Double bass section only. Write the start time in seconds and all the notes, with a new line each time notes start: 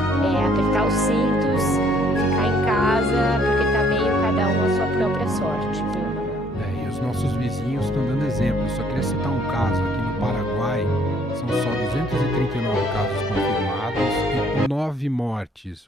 Already playing: F#1
0.32 G#1
1.54 F#1
2.76 C#2
3.98 F#1
5.25 G#1
6.52 F#1
7.14 F#1
7.75 G#1
8.36 G#1
8.97 F#1
9.58 F#1
10.20 G#1
10.84 F#1
11.47 B1
11.69 B1
11.89 B1
12.11 B1
12.31 B1
12.73 G1
12.93 G1
13.13 G1
13.33 G1
13.54 G1
13.94 G#1
14.15 G#1
14.35 G#1
14.55 G#1